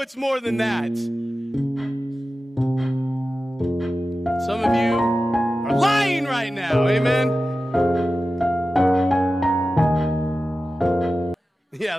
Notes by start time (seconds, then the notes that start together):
0.46 A#2
1.54 C#3
2.57 C3
3.60 F2
4.26 F5
4.64 A#2 C#5 F5 G#5
4.92 C6
4.99 A#5
5.34 G#5
5.69 C#3 G#4 C#5 F5
6.70 C3 G#4 A#4 D#5
7.06 G#4 A#4 D#5
7.74 F2 G#4 C5 F5
8.41 F5
8.76 F#2 A#4 C#5 F#5
9.11 G#5
9.42 A#5
9.77 D#2 D#5 G#5
10.81 F2 A#4 C5 F5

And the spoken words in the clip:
it's more than that. Some of you are lying right now. Amen. Yeah,